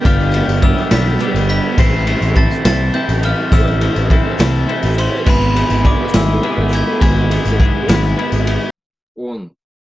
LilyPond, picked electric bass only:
\new Staff \with { instrumentName = "Picked electric bass" } { \clef bass \time 6/8 \key a \minor \tempo 4. = 69 g,,8. g,,8 r16 b,,8 r16 g,,8 r16 | a,,8. a,,8 r16 c,8 r16 a,,8 r16 | a,,8. a,,8 r16 c,8 r16 a,,8 r16 | gis,,8. gis,,8 r16 gis,,8 r16 gis,,8 r16 |
gis,,8. gis,,8 r16 gis,,8 r16 gis,,8 r16 | }